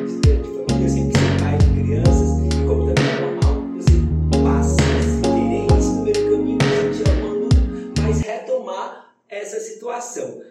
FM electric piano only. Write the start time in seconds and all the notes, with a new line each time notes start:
Already playing: F#3 A#3 C#4 F4 G#4
0.67 F#3 A#3 C#4 F4 G#4
2.04 F#3 A#3 C#4 F4 G#4
4.32 F#3 A#3 C#4 F4 G#4
5.23 F#3 A#3 C#4 F4 G#4
5.67 F#3 A#3 C4 D#4 G#4